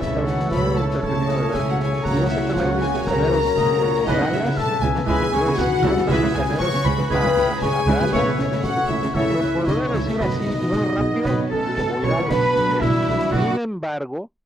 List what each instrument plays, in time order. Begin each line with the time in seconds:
Already playing: oboe A4, harp E5
0.00 double bass section C#2, cello section C#3, harp C#3, trombone section E3 A3, viola section C#4 E4, french horn section E4, trumpet section C#5, violin section E5, flute section E5, concert bass drum, snare
0.14 viola section A3 C#4, harp C#4
0.25 viola section C#4 E4, french horn section F#4, harp A4, flute section F#5, violin section F#5, snare
0.39 viola section A3 C#4, harp C#5, snare
0.50 double bass section C#2, cello section C#3, viola section C#4 E4, french horn section B4, harp E5, flute section B5, violin section B5, concert bass drum, snare
0.65 viola section A3 C#4, harp A5
0.74 french horn section A4, harp E5, flute section A5, violin section A5
0.80 viola section C#4 E4
0.90 viola section A3 C#4, snare
1.00 double bass section C#2, harp C#3, cello section C#3, french horn section A4, oboe C#5, violin section A5, flute section A5, concert bass drum
1.05 viola section C#4 E4
1.16 viola section A3 C#4, harp C#4
1.27 viola section C#4 E4, harp A4, oboe D#5, snare
1.41 viola section A3 C#4, harp C#5
1.52 double bass section C#2, cello section C#3, viola section C#4 E4, french horn section G#4, oboe E5, harp E5, flute section G#5, violin section G#5, concert bass drum, snare
1.66 viola section A3 C#4, french horn section F#4, violin section F#5, flute section F#5, harp A5
1.79 viola section C#4 E4, harp E5, snare
1.84 french horn section G#4, violin section G#5, flute section G#5
1.91 viola section A3 C#4, harp C#5, snare
2.02 double bass section C#2, cello section C#3, harp C#3, trombone section C#3 F#3, viola section A#3 F#4, french horn section A#4, oboe F#5, violin section A#5, flute section A#5, concert bass drum, snare
2.17 harp C#4, viola section C#4 A#4
2.27 french horn section E4, harp F#4, violin section E5, flute section E5
2.31 viola section A#3 F#4
2.43 viola section C#4 A#4, harp C#5
2.53 double bass section C#2, cello section C#3, viola section A#3 F#4, french horn section F#4, violin section F#5, flute section F#5, harp F#5, concert bass drum, snare
2.68 viola section C#4 A#4, harp C#5
2.79 viola section A#3 F#4, french horn section G#4, harp F#5, violin section G#5, flute section G#5, snare
2.94 viola section C#4 A#4, harp C#5, snare
3.05 double bass section C#2, cello section C#3, viola section A#3 F#4, harp A#3, french horn section A#4, violin section A#5, flute section A#5, concert bass drum, snare
3.18 viola section C#4 A#4, harp C#4
3.31 viola section A#3 F#4, harp F#4, snare
3.44 viola section C#4 A#4, harp C#5, snare
3.56 double bass section C#2, cello section C#3, viola section A#3 F#4, oboe D#5, harp F#5, concert bass drum, snare
3.70 viola section C#4 A#4, harp C#5
3.83 viola section A#3 F#4, oboe C#5, harp F#5
3.94 viola section C#4 A#4, harp C#5, snare
4.06 double bass section C#2, cello section C#3, harp C#3, trombone section E3 G#3, viola section B3 E4, french horn section D#4, trumpet section B4, violin section D#5, flute section D#5, oboe F#5, concert bass drum, snare, crash
4.20 cello section C#3, viola section E3 B3, harp B3
4.32 double bass section C#2, cello section C#3, viola section G#3 C#4, french horn section E4, harp G#4, flute section E5, violin section E5, snare
4.45 cello section C#3, viola section B3 E4, harp B4, snare
4.57 french horn section A4, oboe E5, harp E5, violin section A5, flute section A5, concert bass drum, snare
4.71 cello section C#3, viola section G#3 C#4, harp G#5
4.80 double bass section C#2, cello section C#3, viola section B3 E4, french horn section G#4, harp E5, violin section G#5, flute section G#5
4.95 cello section C#3, viola section E3 B3, harp B4, snare
5.06 double bass section C#2, cello section C#3, trombone section E3 G#3, harp G#3, viola section B3 E4, french horn section G#4, trumpet section B4, oboe E5, violin section G#5, flute section G#5, concert bass drum
5.21 cello section C#3, viola section E3 B3, harp B3
5.32 double bass section C#2, cello section C#3, viola section G#3 C#4, harp G#4, oboe C#5, snare
5.46 cello section C#3, viola section B3 E4, harp B4
5.56 double bass section C#2, cello section C#3, viola section E3 B3, french horn section F#4, oboe B4, violin section F#5, flute section F#5, concert bass drum, snare
5.60 harp E5
5.73 harp G#5
5.83 double bass section C#2, cello section C#3, viola section B3 E4, oboe A4, harp E5, snare
5.96 cello section C#3, viola section E3 B3, harp B4, snare
6.07 double bass section C#2, harp C#3, cello section C#3, trombone section E3 G#3, viola section G#3 E4, french horn section E4, oboe G#4, trumpet section B4, violin section E5, flute section E5, concert bass drum, snare
6.22 cello section C#3, viola section E3 G#3, harp B3
6.33 double bass section C#2, viola section E3 B3, french horn section G#4, harp G#4, violin section G#5, flute section G#5
6.37 cello section C#3
6.48 cello section C#3, viola section G#3 E4, harp B4
6.58 oboe F#4, french horn section C#5, harp E5, violin section C#6, flute section C#6, concert bass drum, snare
6.74 cello section C#3, viola section E3 B3, harp G#5
6.84 double bass section C#2, cello section C#3, viola section G#3 E4, french horn section B4, harp E5, flute section B5, violin section B5, snare
6.97 cello section C#3, viola section E3 G#3, harp B4, snare
7.08 double bass section C#2, harp C#3, cello section C#3, trombone section E3 G#3, viola section G#3 E4, oboe G#4, french horn section B4, trumpet section B4, violin section B5, flute section B5, concert bass drum, snare
7.23 cello section C#3, viola section E3 G#3, harp B3
7.36 double bass section C#2, cello section C#3, viola section E3 B3, harp G#4, snare
7.48 cello section C#3, viola section G#3 E4, harp B4, snare
7.60 double bass section C#2, cello section C#3, viola section E3 G#3, french horn section G#4, oboe C#5, harp E5, violin section G#5, flute section G#5, concert bass drum, snare
7.75 harp G#5
7.86 double bass section C#2, cello section C#3, viola section G#3 E4, oboe B4, harp E5
8.00 cello section C#3, viola section E3 G#3, harp B4, snare
8.10 double bass section C#2, cello section C#3, harp C#3, trombone section E3 A3, viola section A3 E4, french horn section B3, violin section B4, flute section B4, trumpet section C#5, oboe E5, concert bass drum, snare
8.26 cello section C#3, viola section C#3 A3, harp A3
8.37 double bass section C#2, cello section C#3, viola section E3 C#4, french horn section C#4, harp A4, violin section C#5, flute section C#5, snare
8.50 cello section C#3, viola section A3 E4, harp E4, snare
8.63 french horn section F#4, oboe C#5, harp E5, violin section F#5, flute section F#5, concert bass drum, snare
8.76 cello section C#3, viola section E3 C#4, harp A5
8.87 double bass section C#2, cello section C#3, viola section A3 E4, french horn section E4, violin section E5, flute section E5, harp E5
9.02 viola section C#3 A3, cello section C#3, harp A4, snare
9.14 double bass section C#2, harp C#3, cello section C#3, trombone section E3 A3, french horn section E4, oboe A4, trumpet section C#5, violin section E5, flute section E5, concert bass drum
9.18 viola section A3 E4
9.28 cello section C#3, viola section C#3 A3, harp A3
9.40 double bass section C#2, cello section C#3, viola section E3 C#4, harp A4, oboe B4, snare
9.54 cello section C#3, viola section A3 E4, harp E4
9.66 double bass section C#2, cello section C#3, french horn section D#4, oboe C#5, violin section D#5, flute section D#5, harp E5, concert bass drum, snare
9.70 viola section C#3 A3
9.81 violin section C#5, harp A5
9.86 french horn section C#4, flute section C#5
9.93 double bass section C#2, cello section C#3, viola section A3 E4, harp E5, snare
9.99 violin section E5
10.03 cello section C#3, french horn section E4, harp A4, flute section E5
10.08 viola section C#3 A3, snare
10.17 double bass section B1, cello section B2, harp B2, trombone section F#3 B3, viola section F#3 F#4, trumpet section B4, oboe D#5, violin section D#5, concert bass drum, snare
10.22 french horn section D#4, flute section D#5
10.32 cello section B2, viola section D#3 B3
10.45 double bass section B1, cello section B2, viola section D#3 D#4, harp B4
10.59 cello section B2, viola section F#3 F#4, harp F#4
10.72 clarinet F#4, harp F#5, concert bass drum, snare
10.85 cello section B2, viola section D#3 D#4, harp B5
10.98 double bass section B1, cello section B2, viola section F#3 F#4, clarinet G#4, harp F#5
11.12 cello section B2, viola section D#3 B3, harp F#4
11.23 double bass section B1, cello section B2, trombone section F#3 B3, viola section F#3 F#4, harp B3, trumpet section B4, clarinet C#5, concert bass drum, snare
11.38 cello section B2, viola section D#3 B3
11.48 double bass section B1, cello section B2 A4, french horn section A3, clarinet C#4, trumpet section A4, harp B4, violin section A5, oboe A5
11.53 viola section D#3 D#4
11.64 cello section B2, viola section F#3 F#4, harp F#4
11.76 double bass section B1, cello section B2, viola section D#3 B3, harp F#5, concert bass drum, snare
11.91 harp B5
12.02 double bass section B1, cello section B2 C#5, viola section F#3 F#4, french horn section C#4, clarinet E4, trumpet section C#5, harp F#5, violin section C#6, oboe C#6
12.12 harp B2
12.16 cello section B2, harp D3 F#4, viola section D#3 B3
12.21 harp D4
12.25 trombone section D4 F#4, harp B4, trumpet section B4, cello section B4, violin section B5
12.30 double bass section B1, viola section D3 B3, french horn section B3, clarinet D4, oboe B5, concert bass drum, snare, crash
12.55 double bass section B1, viola section D3 B3, snare
12.69 snare
12.80 double bass section B1, viola section D3 B3, french horn section E3, clarinet G3, trumpet section E4, cello section E4, violin section E5, oboe E5, concert bass drum, snare
13.07 double bass section B1, viola section D3 B3
13.31 double bass section B1, viola section D3 B3, french horn section F#3, clarinet B3, trumpet section F#4, cello section F#4, violin section D5 F#5, oboe F#5, concert bass drum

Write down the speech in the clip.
a estar muy entretenido de ver. Y ese que me dices, Bucaneros eh, Dallas, recibiendo Bucaneros a, Dallas. A Dallas, así es. Te podría decir así muy rápido que voy Dallas. Sin embargo,